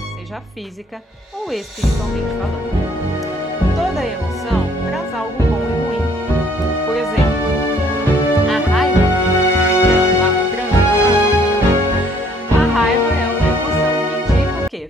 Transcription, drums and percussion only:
1.83 taiko loud
2.43 taiko low medium
2.73 taiko medium
3.62 taiko medium
4.21 taiko low medium
4.50 taiko medium
5.40 taiko loud
5.99 taiko low medium
6.29 taiko medium
7.18 taiko loud
7.78 taiko low medium
8.07 taiko mid medium
8.37 taiko low-mid medium
8.67 taiko low loud
8.96 taiko loud
9.55 taiko low medium
9.85 taiko medium
10.73 taiko loud
11.32 taiko low medium
11.62 taiko medium
12.51 taiko loud
13.10 taiko low medium
13.40 taiko medium
14.29 taiko loud

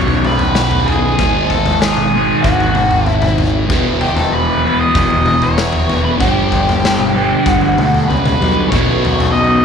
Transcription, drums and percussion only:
0.08 floor tom medium
0.25 mid tom medium
0.39 floor tom medium
0.55 snare medium
0.71 floor tom medium
0.88 floor tom medium
1.19 kick medium
1.19 floor tom medium
1.50 kick medium
1.50 floor tom medium
1.66 floor tom medium
1.82 snare medium
1.97 mid tom medium
2.44 kick medium
2.44 floor tom medium
2.60 floor tom medium
2.75 mid tom medium
2.91 floor tom medium
3.06 floor tom medium
3.22 floor tom medium
3.22 mid tom medium
3.38 floor tom medium
3.70 kick loud
3.70 floor tom medium
4.01 floor tom medium
4.17 floor tom medium
4.95 kick loud
4.95 floor tom medium
5.10 floor tom medium
5.26 mid tom medium
5.42 floor tom medium
5.58 snare medium
5.73 floor tom medium
5.89 floor tom medium
6.20 kick medium
6.20 floor tom medium
6.52 kick medium
6.52 floor tom medium
6.69 floor tom medium
6.85 snare medium
7.00 mid tom medium
7.46 kick loud
7.46 floor tom medium
7.61 floor tom medium
7.78 mid tom medium
7.94 floor tom medium
8.10 floor tom medium
8.26 floor tom medium
8.26 mid tom medium
8.42 floor tom medium
8.72 kick medium
8.72 floor tom medium
9.05 floor tom medium
9.20 floor tom medium

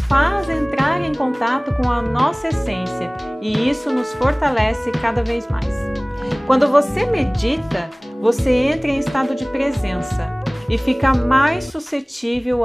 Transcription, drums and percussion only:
0.10 kick loud
0.10 closed hi-hat medium
0.43 closed hi-hat medium
0.79 snare loud
0.79 closed hi-hat medium
1.14 closed hi-hat medium
1.47 closed hi-hat medium
1.70 kick loud
1.83 kick medium
1.83 closed hi-hat medium
2.19 snare loud
2.19 closed hi-hat medium
2.50 kick loud
2.50 closed hi-hat medium
2.86 closed hi-hat loud
3.19 closed hi-hat medium
3.54 snare loud
3.54 closed hi-hat medium
3.89 closed hi-hat medium
4.22 kick loud
4.22 closed hi-hat medium
4.46 snare soft
4.57 kick medium
4.57 closed hi-hat medium
4.93 snare loud
4.93 closed hi-hat medium
5.16 kick medium
5.26 closed hi-hat medium
5.50 kick medium
5.62 kick medium
5.62 closed hi-hat medium
5.95 closed hi-hat medium
6.31 snare loud
6.31 closed hi-hat medium
6.66 closed hi-hat medium
6.99 closed hi-hat medium
7.22 kick medium
7.35 kick medium
7.35 closed hi-hat medium
7.71 snare loud
7.71 closed hi-hat medium
8.02 closed hi-hat medium
8.39 kick loud
8.39 closed hi-hat loud
8.72 closed hi-hat medium
9.06 snare loud
9.06 closed hi-hat medium
9.42 closed hi-hat medium
9.74 kick medium
9.74 closed hi-hat medium
9.99 snare soft
10.10 kick medium
10.10 closed hi-hat medium
10.46 snare medium
10.46 closed hi-hat medium
10.68 kick loud
10.78 closed hi-hat medium
11.02 kick medium
11.14 kick loud
11.14 closed hi-hat medium
11.47 closed hi-hat medium

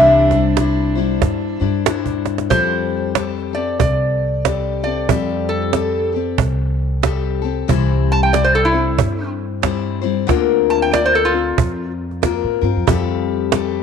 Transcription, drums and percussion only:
0.31 cajon bass medium
0.31 cajon slap soft
0.57 cajon slap medium
1.22 cajon bass medium
1.22 cajon slap soft
1.61 cajon slap soft
1.86 cajon slap loud
2.06 cajon bass medium
2.25 cajon slap medium
2.38 cajon slap medium
2.51 cajon bass medium
2.72 cajon slap soft
3.15 cajon slap medium
3.80 cajon bass loud
4.45 cajon bass medium
4.45 cajon slap medium
5.09 cajon bass loud
5.28 cajon slap soft
5.73 cajon slap medium
6.38 cajon bass loud
7.03 cajon bass medium
7.03 cajon slap medium
7.69 cajon bass medium
7.90 cajon slap soft
8.34 cajon slap loud
8.98 cajon bass loud
9.63 cajon bass medium
9.63 cajon slap medium
10.29 cajon bass loud
10.29 cajon slap soft
10.94 cajon slap loud
11.58 cajon bass loud
12.11 cajon slap soft
12.23 cajon bass medium
12.23 cajon slap medium
12.62 cajon slap soft
12.88 cajon bass loud
13.09 cajon slap soft
13.52 cajon slap loud

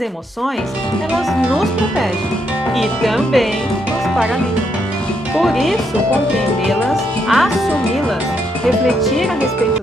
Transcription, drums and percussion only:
0.58 high bongo medium
0.58 high conga soft
0.58 long guiro medium
0.58 claves medium
0.76 high bongo soft
0.76 high conga soft
0.92 high bongo medium
0.92 high conga medium
0.92 short guiro medium
1.10 high bongo soft
1.10 high conga soft
1.10 short guiro medium
1.10 claves medium
1.28 high bongo medium
1.28 high conga soft
1.28 long guiro medium
1.45 high conga soft
1.62 high bongo soft
1.62 low bongo medium
1.62 high conga medium
1.62 short guiro medium
1.62 claves medium
1.80 high bongo soft
1.80 high conga medium
1.80 short guiro medium
1.97 high bongo medium
1.97 high conga soft
1.97 long guiro medium
2.14 high bongo soft
2.14 high conga soft
2.31 high bongo soft
2.31 high conga medium
2.31 short guiro medium
2.31 claves medium
2.49 high bongo soft
2.49 high conga soft
2.49 short guiro medium
2.66 high bongo medium
2.66 high conga soft
2.66 long guiro medium
2.84 high conga soft
3.00 high bongo soft
3.00 low bongo medium
3.00 high conga soft
3.00 short guiro medium
3.00 claves medium
3.18 high bongo soft
3.18 high conga medium
3.18 short guiro medium
3.35 high bongo medium
3.35 high conga soft
3.35 long guiro medium
3.35 claves medium
3.53 high bongo soft
3.53 high conga soft
3.70 high bongo medium
3.70 high conga medium
3.70 short guiro medium
3.87 high bongo soft
3.87 high conga soft
3.87 short guiro medium
3.87 claves medium
4.05 high bongo medium
4.05 high conga soft
4.05 long guiro medium
4.22 high conga soft
4.39 high bongo soft
4.39 low bongo medium
4.39 high conga medium
4.39 short guiro medium
4.39 claves medium
4.57 high bongo soft
4.57 high conga medium
4.57 short guiro medium
4.74 high bongo medium
4.74 high conga soft
4.74 long guiro medium
4.92 high bongo soft
4.92 high conga soft
5.08 high bongo medium
5.08 high conga medium
5.08 short guiro medium
5.08 claves medium
5.26 high bongo soft
5.26 high conga soft
5.26 short guiro medium
5.43 high bongo medium
5.43 high conga soft
5.43 long guiro medium
5.60 high bongo medium
5.60 high conga soft
5.77 low bongo medium
5.77 high conga soft
5.77 short guiro medium
5.77 claves medium
5.94 low bongo medium
5.94 high conga medium
5.94 short guiro medium
6.12 high bongo medium
6.12 high conga soft
6.12 long guiro medium
6.12 claves medium
6.12 maracas medium
6.29 high bongo soft
6.29 high conga soft
6.46 high bongo medium
6.46 high conga medium
6.46 short guiro medium
6.46 maracas medium
6.63 high bongo soft
6.63 high conga soft
6.63 short guiro medium
6.63 claves medium
6.63 maracas soft
6.81 high bongo medium
6.81 high conga soft
6.81 long guiro medium
6.81 maracas medium
6.98 high conga soft
7.15 high bongo soft
7.15 low bongo medium
7.15 high conga medium
7.15 short guiro medium
7.15 claves medium
7.15 maracas medium
7.33 high bongo soft
7.33 high conga medium
7.33 short guiro medium
7.33 maracas soft
7.50 high bongo medium
7.50 high conga soft
7.50 long guiro medium
7.50 maracas medium
7.68 high bongo soft
7.68 high conga soft
7.68 maracas medium
7.84 high bongo medium
7.84 high conga medium
7.84 short guiro medium
7.84 claves medium
7.84 maracas medium
8.02 high bongo soft
8.02 high conga soft
8.02 short guiro medium
8.02 maracas soft
8.20 high bongo medium
8.20 high conga soft
8.20 long guiro medium
8.20 maracas medium
8.37 high conga soft
8.37 maracas medium
8.55 high bongo soft
8.55 low bongo medium
8.55 high conga soft
8.55 short guiro medium
8.55 claves medium
8.55 maracas medium
8.72 high bongo soft
8.72 high conga medium
8.72 short guiro medium
8.72 maracas soft
8.89 high bongo medium
8.89 high conga soft
8.89 long guiro medium
8.89 claves medium
8.89 maracas medium
9.06 high bongo soft
9.06 high conga soft
9.24 high bongo medium
9.24 high conga medium
9.24 short guiro medium
9.24 maracas medium
9.41 high bongo soft
9.41 high conga soft
9.41 short guiro medium
9.41 claves medium
9.41 maracas soft
9.58 high bongo medium
9.58 high conga soft
9.58 long guiro medium
9.58 maracas medium

